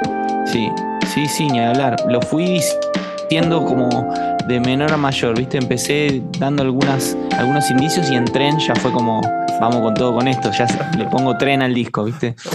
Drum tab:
HH |x-x-x-x-x-x-x-x-x-x-xxxxx-x-x---|x-x-x-x-x-x-x-x-x-x-x---x-x-o---|x-x-x-x-x-x-x-x-x-x-xxxxx-x-x---|
SD |--------o---------------o-------|--------o---------------o---o---|--------o---------------o-------|
BD |o---o-------------o---------o---|----o-o-----o-----o---o---------|o---o-------------o-------o-----|